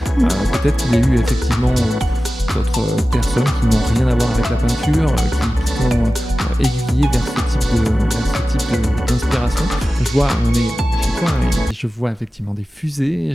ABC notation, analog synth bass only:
X:1
M:4/4
L:1/16
Q:"Swing 16ths" 1/4=123
K:Bdor
V:1 name="Analog synth bass" clef=bass
z3 F,,, z4 C,, z A,,, C,,2 F,,, F,, z | F,,, z2 F,,, z6 F,,, z3 F,,, C,, | z3 F,,, z4 C,, z A,,, C,,3 z F,,, | F,,, z2 F,,, z6 F,,, z3 F,,, C,, |
z3 F,,, z4 C,, z A,,, C,,2 E,,, F,,, F,,, | F,,, z2 F,,, z6 F,,, z3 F,,, C,, |]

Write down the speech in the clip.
Mm. Peut-être qu'il y a eu effectivement d'autres personnes qui n'ont rien à voir avec la peinture, euh, qui, t'ont euh, aiguillé vers ce type de vers ce type d'inspiration. Je vois, on est on est chez toi hein, et je vois effectivement des fusées,